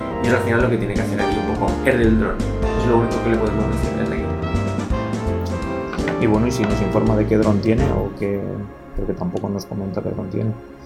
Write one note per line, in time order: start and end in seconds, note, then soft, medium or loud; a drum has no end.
0.00 0.11 G2 medium
0.00 0.13 C3 soft
0.00 0.59 C3 medium
0.00 0.14 G3 medium
0.00 0.59 G3 medium
0.00 0.14 A#3 medium
0.00 2.01 A#3 medium
0.00 0.14 E4 medium
0.00 0.59 E4 medium
0.10 0.23 E2 medium
0.10 0.60 E3 medium
0.10 0.60 G3 medium
0.10 0.60 A#3 loud
0.10 0.60 G4 loud
0.10 0.60 C5 medium
0.10 0.60 E5 medium
0.10 0.60 A#5 loud
0.24 0.59 G2 medium
0.24 0.49 C3 medium
0.24 0.49 G3 medium
0.24 0.49 A#3 medium
0.24 0.49 E4 medium
0.24 snare medium
0.24 hi-hat pedal medium
0.24 ride medium
0.47 ride medium
0.59 0.84 A#2 medium
0.59 0.95 A#2 medium
0.59 2.02 D3 medium
0.59 0.85 F3 medium
0.59 2.02 G#3 medium
0.59 0.85 G#3 medium
0.59 0.85 D4 medium
0.59 3.44 F4 medium
0.59 ride medium
0.96 1.17 G#2 loud
0.96 1.20 A#2 medium
0.96 1.21 F3 medium
0.96 1.21 G#3 medium
0.96 1.21 D4 medium
0.96 snare medium
0.96 hi-hat pedal medium
0.96 ride medium
1.08 snare soft
1.19 1.53 G#3 loud
1.19 1.52 D4 loud
1.19 1.53 F4 loud
1.19 1.52 G4 loud
1.19 1.53 A#4 loud
1.19 1.53 D5 loud
1.19 1.53 G5 loud
1.19 muted upright bass stroke soft
1.19 snare medium
1.19 ride medium
1.31 1.44 F2 medium
1.31 1.56 A#2 medium
1.31 1.57 F3 medium
1.31 1.57 G#3 medium
1.31 1.58 D4 medium
1.31 ride medium
1.44 1.54 D2 medium
1.54 1.66 A#1 medium
1.54 2.03 G#3 medium
1.54 2.03 D4 medium
1.54 2.04 D4 loud
1.54 2.03 F4 medium
1.54 2.04 G#4 medium
1.54 2.04 A#4 medium
1.54 2.04 F5 loud
1.54 ride medium
1.67 2.01 D2 medium
1.67 1.92 A#2 medium
1.67 1.92 F3 medium
1.67 1.92 G#3 medium
1.67 1.93 D4 medium
1.67 snare medium
1.67 hi-hat pedal medium
1.67 ride loud
1.91 ride medium
2.02 2.24 F1 medium
2.02 2.28 F2 medium
2.02 3.46 D#3 medium
2.02 2.29 D#3 medium
2.02 3.46 A3 medium
2.02 4.88 C4 medium
2.02 ride medium
2.06 2.29 A3 medium
2.06 2.30 C4 medium
2.26 muted upright bass stroke soft
2.39 2.74 G1 loud
2.39 2.64 F2 medium
2.39 2.65 D#3 medium
2.39 2.65 A3 medium
2.39 snare medium
2.39 hi-hat pedal medium
2.39 ride medium
2.43 2.66 C4 medium
2.61 2.95 C3 loud
2.61 2.95 D#3 loud
2.61 2.95 A3 loud
2.61 2.97 F4 loud
2.61 2.97 C5 loud
2.61 2.97 D#5 loud
2.61 2.97 A5 loud
2.61 kick loud
2.61 crash loud
2.76 3.10 A1 loud
2.76 3.00 F2 medium
2.76 3.01 D#3 medium
2.76 3.01 A3 medium
2.80 3.02 C4 medium
2.98 3.34 C4 loud
2.98 3.34 D#4 loud
2.98 3.35 F4 loud
2.98 3.34 G4 loud
2.98 3.34 C5 medium
2.98 3.34 D#5 loud
2.98 3.34 G5 loud
3.11 3.46 A#1 medium
3.11 3.36 F2 medium
3.11 3.36 D#3 medium
3.11 3.37 A3 medium
3.11 3.37 C4 medium
3.11 snare medium
3.11 hi-hat pedal medium
3.11 ride medium
3.34 4.40 G3 medium
3.34 4.40 A#3 medium
3.34 4.41 C4 medium
3.34 4.41 E4 medium
3.34 4.41 G4 medium
3.34 4.41 A#4 medium
3.34 4.41 E5 loud
3.34 ride medium
3.46 3.81 C2 loud
3.46 3.72 C3 soft
3.46 4.90 E3 medium
3.46 3.72 G3 medium
3.46 4.90 A#3 medium
3.46 3.73 A#3 medium
3.46 3.73 E4 medium
3.46 4.90 G4 medium
3.46 ride medium
3.59 snare soft
3.71 snare medium
3.81 4.17 D2 loud
3.81 4.08 C3 medium
3.81 4.08 G3 medium
3.81 4.08 A#3 medium
3.81 snare medium
3.81 hi-hat pedal medium
3.81 ride medium
3.86 4.09 E4 medium
4.06 ride medium
4.17 4.53 E2 loud
4.17 4.43 C3 medium
4.17 4.43 G3 medium
4.17 4.44 A#3 medium
4.17 floor tom medium
4.21 4.44 E4 medium
4.30 floor tom medium
4.41 4.75 G3 loud
4.41 4.75 A#3 loud
4.41 4.75 C4 loud
4.41 4.75 E4 loud
4.41 4.76 G4 medium
4.41 4.76 A#4 medium
4.41 4.75 E5 loud
4.41 floor tom medium
4.54 4.89 G2 medium
4.54 4.79 C3 medium
4.54 4.80 G3 medium
4.54 4.80 A#3 medium
4.54 4.80 E4 medium
4.54 snare medium
4.54 hi-hat pedal medium
4.66 snare medium
4.78 4.84 A#3 medium
4.78 4.83 D4 medium
4.78 4.84 E4 medium
4.78 4.84 G4 medium
4.78 4.83 D5 medium
4.78 snare loud
4.90 5.25 A2 medium
4.90 5.15 A2 soft
4.90 5.12 E3 medium
4.90 5.12 G3 medium
4.90 5.16 G3 medium
4.90 5.13 A3 medium
4.90 5.12 C4 medium
4.90 5.16 C4 medium
4.90 5.13 E4 medium
4.90 5.17 E4 medium
4.90 5.13 G4 medium
4.90 5.13 C5 loud
4.90 kick medium
4.90 crash medium
5.13 5.47 C3 medium
5.13 5.47 E3 medium
5.13 5.48 G3 medium
5.13 5.47 A3 medium
5.13 5.48 C4 medium
5.13 5.48 E4 medium
5.13 5.47 A4 medium
5.13 snare medium
5.13 ride medium
5.26 5.61 F2 loud
5.26 5.51 A2 medium
5.26 5.51 G3 medium
5.26 5.52 C4 medium
5.26 5.52 E4 medium
5.26 hi-hat pedal medium
5.49 5.94 E3 medium
5.49 5.95 G3 medium
5.49 5.95 A3 medium
5.49 5.94 C4 medium
5.49 5.95 E4 medium
5.49 5.95 G4 medium
5.49 5.95 C5 loud
5.49 snare medium
5.49 ride medium
5.62 5.84 E2 medium
5.62 5.87 A2 medium
5.62 5.87 G3 soft
5.62 5.88 C4 medium
5.62 5.88 E4 medium
5.62 ride medium
5.86 muted upright bass stroke soft
5.98 6.33 D2 loud
5.98 6.23 A2 medium
5.98 6.34 E3 medium
5.98 6.19 E3 medium
5.98 6.33 G3 medium
5.98 6.23 G3 medium
5.98 6.19 A3 medium
5.98 6.34 C4 medium
5.98 6.24 C4 medium
5.98 6.34 D4 medium
5.98 6.19 D4 medium
5.98 6.24 E4 medium
5.98 6.20 G4 medium
5.98 6.34 G4 medium
5.98 6.35 A4 medium
5.98 6.35 D5 loud
5.98 snare medium
5.98 hi-hat pedal medium
5.98 ride medium
6.21 ride medium
6.34 6.56 C2 medium
6.34 6.58 C3 medium
6.34 7.38 G3 loud
6.34 6.59 G3 medium
6.34 7.38 A#3 loud
6.34 6.60 A#3 medium
6.34 7.39 C4 loud
6.34 7.38 E4 medium
6.34 6.60 E4 medium
6.34 7.39 G4 loud
6.34 7.38 A#4 loud
6.34 7.39 E5 loud
6.34 ride medium
6.58 muted upright bass stroke soft
6.70 7.05 A#1 medium
6.70 6.94 C3 medium
6.70 6.94 G3 medium
6.70 6.95 A#3 medium
6.70 6.95 E4 medium
6.70 snare medium
6.70 hi-hat pedal medium
6.70 ride medium
6.92 7.39 E3 medium
6.92 7.39 A#3 medium
6.92 7.39 D4 medium
6.92 7.40 G4 medium
6.92 ride medium
7.05 7.41 A1 medium
7.05 7.30 C3 medium
7.05 7.31 G3 medium
7.05 7.31 A#3 medium
7.05 7.32 E4 medium
7.05 ride medium
7.42 7.77 G1 medium
7.42 7.66 C3 medium
7.42 7.67 G3 medium
7.42 7.67 A#3 medium
7.42 7.67 E4 medium
7.42 snare medium
7.42 hi-hat pedal medium
7.42 ride medium
7.66 ride medium
7.78 7.99 F1 medium
7.78 8.00 F2 medium
7.78 8.00 C3 medium
7.78 8.00 D#3 medium
7.78 7.97 F3 medium
7.78 7.99 G3 medium
7.78 7.97 A3 medium
7.78 8.00 A3 medium
7.78 7.99 C4 medium
7.78 8.00 D#4 medium
7.78 7.97 D#4 medium
7.78 7.99 F4 medium
7.78 7.97 G4 medium
7.78 8.00 A4 medium
7.78 7.99 C5 medium
7.78 8.00 F5 medium
7.78 kick medium
7.78 snare medium
7.78 crash medium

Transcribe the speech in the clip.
y es al final lo que tiene que hacer aquí un poco el dron. Es lo único que le podemos decir desde aquí. Y bueno, y si nos informa de qué dron tiene o qué. porque tampoco nos comenta qué dron tiene.